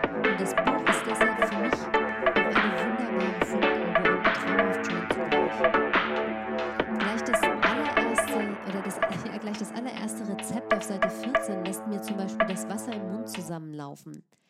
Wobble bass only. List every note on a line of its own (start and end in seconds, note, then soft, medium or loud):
0.04 0.63 A1 loud
0.63 0.87 G#1 loud
0.88 1.29 G1 medium
1.30 1.71 C2 loud
1.73 2.56 D2 loud
2.57 3.40 D2 medium
3.41 4.24 D2 loud
4.26 5.09 F#2 loud
5.10 5.93 D2 medium
5.95 6.78 D2 loud
6.80 7.63 D2 medium
7.64 8.47 F#2 medium